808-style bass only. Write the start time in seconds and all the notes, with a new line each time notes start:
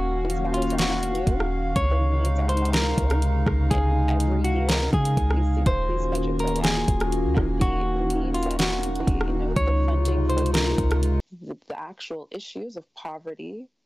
Already playing: D#1
1.27 D#1
1.76 C#2
2.98 C#2
3.47 C#2
3.71 C#2
4.93 C#3
5.17 C#2
5.66 D#1
6.88 D#1
7.25 D#2
7.37 D#1
7.61 D#1
9.07 D#1
9.56 C#2
10.78 C#2